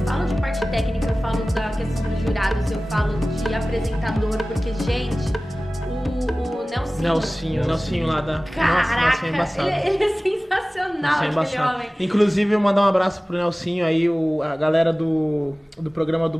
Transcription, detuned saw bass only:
0.00 0.37 F#1 loud
0.62 1.08 E1 medium
1.09 1.46 E1 loud
1.48 2.26 E1 loud
2.27 2.49 E1 medium
2.51 2.65 B1 medium
2.98 3.35 E1 loud
3.38 3.94 E1 loud
3.92 4.07 G#1 medium
4.87 5.24 F#1 loud
5.27 6.04 F#1 loud
6.05 6.27 F#1 medium
6.29 6.43 C#2 medium
6.76 7.13 F#1 loud
7.16 7.93 F#1 loud
8.18 8.64 E1 medium
8.65 9.02 F#1 medium
9.04 9.82 F#1 loud
9.83 10.05 F#1 medium
10.07 10.21 C#2 medium
10.54 10.91 F#1 medium
10.93 11.73 F#1 loud
11.72 12.42 C#2 medium

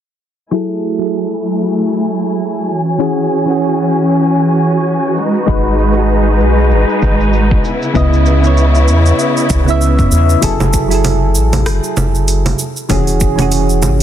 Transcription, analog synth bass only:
5.48 6.42 G#1 medium
6.41 6.73 B1 medium
6.71 6.85 G#1 loud
7.02 7.59 G#1 medium
7.95 8.90 C#2 medium
8.88 9.12 E2 medium
9.50 10.00 C#2 medium
9.99 10.09 F#2 medium
10.12 10.36 E2 medium
10.43 11.37 F#1 medium
11.36 11.68 A1 medium
11.67 11.80 F#1 medium
11.97 12.54 F#1 loud
12.90 13.85 E1 medium
13.83 14.03 G#1 medium

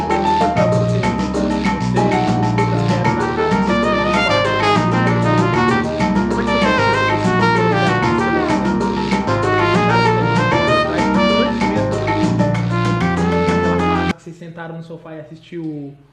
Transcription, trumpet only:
3.22 3.36 G4 medium
3.37 3.54 A4 medium
3.53 3.68 A#4 medium
3.69 3.86 D5 medium
3.84 3.95 D#5 medium
3.93 4.06 D5 loud
4.05 4.17 D#5 medium
4.16 4.29 F5 loud
4.30 4.47 D5 medium
4.45 4.61 C5 medium
4.62 4.78 G#4 loud
4.77 4.92 D#4 medium
4.93 5.11 C4 medium
5.10 5.24 D4 medium
5.24 5.43 D#4 medium
5.42 5.56 F4 medium
5.56 5.70 F#4 medium
5.71 5.80 G4 medium
6.47 6.67 D5 medium
6.65 6.80 C5 loud
6.79 6.96 A#4 loud
6.95 7.10 C5 loud
7.11 7.27 D#4 medium
7.25 7.41 F#4 medium
7.42 7.59 A#4 loud
7.58 7.74 A4 medium
7.73 7.91 G4 loud
7.89 8.06 F#4 medium
8.04 8.19 F4 medium
8.20 8.63 G4 medium
9.28 9.45 F4 medium
9.44 9.62 F#4 loud
9.60 9.77 F4 loud
9.76 9.92 G#4 loud
9.91 10.08 A#4 loud
10.07 10.23 A4 loud
10.22 10.40 A#4 loud
10.39 10.54 C5 loud
10.53 10.70 D5 loud
10.69 10.83 D#5 loud
10.85 11.01 G4 medium
11.00 11.18 A#4 medium
11.16 11.46 D5 loud
12.71 13.03 F4 medium
13.01 13.17 G4 loud
13.17 13.80 A4 medium
13.79 13.97 G#4 medium
13.95 14.11 G4 medium

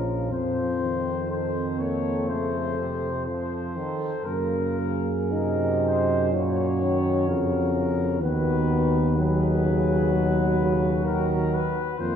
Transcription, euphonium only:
0.00 0.33 C#4 medium
0.32 1.81 C4 medium
1.80 2.32 A#3 medium
2.30 2.79 A3 soft
4.24 5.33 A#3 medium
5.32 6.34 D#4 medium
6.32 8.22 C#4 medium
8.23 9.18 B3 medium
9.17 11.74 F#3 medium
11.98 12.15 A#3 medium

